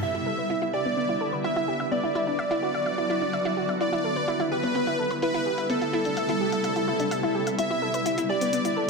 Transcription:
0.03 D3 G3 B3 E4 E5, closed hi-hat
0.15 E4
0.26 A4
0.38 B4, closed hi-hat
0.50 E4, closed hi-hat
0.62 E4, closed hi-hat
0.73 G4 D5
0.85 B3, closed hi-hat
0.97 B3, closed hi-hat
1.09 E4, closed hi-hat
1.21 A4
1.33 B4, closed hi-hat
1.44 E4 E5, closed hi-hat
1.56 E4
1.68 G4
1.80 E5, closed hi-hat
1.92 D3 F#3 B3 F#4 D5, closed hi-hat
2.04 E4
2.15 E4
2.27 D4, closed hi-hat
2.39 E5, closed hi-hat
2.51 E4, closed hi-hat
2.62 F#4
2.74 E5, closed hi-hat
2.86 E5, closed hi-hat
2.98 E4, closed hi-hat
3.10 E4
3.22 D4, closed hi-hat
3.33 E5, closed hi-hat
3.45 E4
3.57 F#4
3.69 E5, closed hi-hat
3.81 G3 E4 D5, closed hi-hat
3.93 E4
4.04 A4
4.16 B4, closed hi-hat
4.28 E4, closed hi-hat
4.40 E4, closed hi-hat
4.51 G4 B4
4.63 B3, closed hi-hat
4.75 B3, closed hi-hat
4.87 E4, closed hi-hat
4.99 A4
5.11 B4, closed hi-hat
5.22 E4 B4, closed hi-hat
5.34 E4
5.46 G4
5.58 E5, closed hi-hat
5.70 C3 B3 A4, closed hi-hat
5.82 E4, closed hi-hat
5.93 E4
6.05 D4, closed hi-hat
6.17 E5, closed hi-hat
6.29 E4, closed hi-hat
6.41 G4
6.52 E5, closed hi-hat
6.64 E5, closed hi-hat
6.76 E4, closed hi-hat
6.88 E4
7.00 D4, closed hi-hat
7.11 E5, closed hi-hat
7.23 E4
7.35 G4
7.47 E5, closed hi-hat
7.58 D3 B3 E4 E5, closed hi-hat
7.70 E4
7.82 A4
7.94 B4, closed hi-hat
8.06 E4, closed hi-hat
8.18 E4, closed hi-hat
8.29 G4 D5
8.41 B3, closed hi-hat
8.53 B3, closed hi-hat
8.65 E4, closed hi-hat
8.77 A4

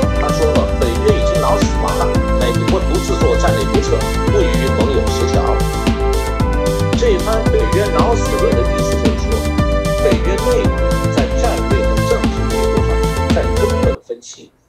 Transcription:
Already playing: G4 D5 B5
0.02 G2 G3 B3 D4 B4 D5 E6, kick, closed hi-hat
0.16 G1, closed hi-hat
0.29 G1, open hi-hat, high tom
0.42 D2, closed hi-hat
0.55 D2, kick, snare, closed hi-hat
0.69 D2, closed hi-hat
0.82 D2, open hi-hat
0.95 D2, closed hi-hat
1.08 G1 D5, kick, closed hi-hat
1.22 G1, closed hi-hat
1.35 G1 D5, open hi-hat, high tom
1.48 G1 G3 B3 D4 B4, open hi-hat
1.61 G1 A4, kick, snare, closed hi-hat
1.75 G1, closed hi-hat
1.88 G1 G3 B3 D4 A4 B4, open hi-hat
2.01 G1, closed hi-hat
2.14 A1 A3 C4 E4 A4 C5 E5 C6, kick, closed hi-hat
2.28 A1, closed hi-hat
2.41 A1, open hi-hat, high tom
2.55 A2, closed hi-hat, high tom
2.68 A1, kick, snare, closed hi-hat
2.81 A1, closed hi-hat
2.94 A1, open hi-hat
3.08 A1, closed hi-hat
3.21 A1 C5, kick, closed hi-hat
3.34 A1, closed hi-hat
3.47 A2 C5, open hi-hat, high tom
3.61 A1, closed hi-hat
3.74 A1 G4, kick, snare, closed hi-hat
3.87 A2, closed hi-hat
4.00 G1 A3 C4 E4 A4 C5, open hi-hat
4.14 A1, closed hi-hat
4.27 A2 A3 C4 E4 B4 C5, kick, closed hi-hat
4.41 A1, closed hi-hat
4.54 A1 C5, open hi-hat, high tom
4.67 E2, closed hi-hat, high tom
4.80 E2, kick, snare, closed hi-hat
4.94 E2, closed hi-hat
5.07 E2 G4, open hi-hat
5.20 E2, closed hi-hat
5.34 A1, kick, closed hi-hat
5.47 A1, closed hi-hat
5.60 A1, open hi-hat, high tom
5.73 A1 A3 C4 E4 C5, open hi-hat
5.87 A1 G4, kick, snare, closed hi-hat
6.00 A1, closed hi-hat
6.13 A1 A3 C4 E4 A4 B4, open hi-hat
6.27 A1, closed hi-hat
6.40 G1 G3 B3 D4 G4 B4 D5 B5 D6, kick, closed hi-hat
6.53 G1, closed hi-hat
6.66 G1, open hi-hat, high tom
6.79 G2, closed hi-hat, high tom
6.93 G1, kick, snare, closed hi-hat
7.06 G1, closed hi-hat
7.19 G1, open hi-hat
7.33 G1, closed hi-hat
7.46 G1 B4, kick, closed hi-hat
7.59 G1, closed hi-hat
7.72 G2 B4, open hi-hat, high tom
7.86 G1, closed hi-hat
7.98 G1 B4, kick, snare, closed hi-hat
8.12 G2, closed hi-hat
8.25 F1 G3 B3 D4 B4 C5, open hi-hat
8.39 G1, closed hi-hat
8.51 G2 G3 B3 D4 B4 D5, kick, closed hi-hat
8.65 G1, closed hi-hat
8.78 G1, open hi-hat, high tom
8.92 D2, closed hi-hat
9.05 D2, kick, snare, closed hi-hat
9.18 D2, closed hi-hat
9.32 D2, open hi-hat
9.45 D2, closed hi-hat
9.58 G1 D5, kick, closed hi-hat
9.71 G1, closed hi-hat
9.85 G1 D5, open hi-hat, high tom
9.98 G1 G3 B3 D4 B4, open hi-hat
10.11 G1 A4, kick, snare, closed hi-hat
10.24 G1, closed hi-hat
10.38 G1 G3 B3 D4 A4 B4, open hi-hat
10.51 G1, closed hi-hat
10.64 A1 A3 C4 E4 A4 C5 E5 C6 E6, kick, closed hi-hat
10.78 A1, closed hi-hat
10.91 A1, open hi-hat, high tom
11.04 A2, closed hi-hat, high tom
11.17 A1, kick, snare, closed hi-hat
11.31 A1, closed hi-hat
11.44 A1, open hi-hat
11.57 A1, closed hi-hat
11.71 A1 C5, kick, closed hi-hat
11.84 A1, closed hi-hat
11.97 A2 C5, open hi-hat, high tom
12.10 A1, closed hi-hat
12.24 A1 G4, kick, snare, closed hi-hat
12.37 A2, closed hi-hat
12.50 G1 A3 C4 E4 A4 C5, open hi-hat
12.64 A1, closed hi-hat
12.77 A2 A3 C4 E4 C5, kick, closed hi-hat
12.90 A1, closed hi-hat
13.03 A1, open hi-hat, high tom
13.16 E2, closed hi-hat
13.30 E2, kick, snare, closed hi-hat
13.43 E2, closed hi-hat
13.56 E2 B4, open hi-hat
13.70 E2, closed hi-hat
13.83 A1 C5, kick, closed hi-hat

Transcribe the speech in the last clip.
他说北约已经脑死亡了，美国独自做战略决策，不与盟友协调。这一番北约脑死论的意思就是说，北约内部在战略和政治维度上存在的根本分歧，